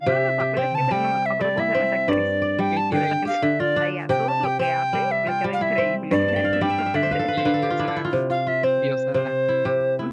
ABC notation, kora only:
X:1
M:12/8
L:1/16
Q:3/8=119
K:C
V:1 name="Kora"
G4 G6 z8 E6 | d4 d6 z4 G4 F6 | G4 G6 z4 F4 E6 | z2 a g f e d e f e d c B A B c B A G F E D E F- |
F z F2 F6 z2 C4 E2 G4 E2 |]
V:2 name="Kora" clef=bass
C,4 z2 C4 G,4 z2 G,4 C4 | G,,4 z2 G,4 D,2 z4 D,4 D4 | C,4 z2 C4 G,4 z2 G,4 C4 | G,,4 z2 G,4 D,2 z4 D,4 D4 |
C,4 z2 C4 z2 C,4 z2 C,4 z2 |]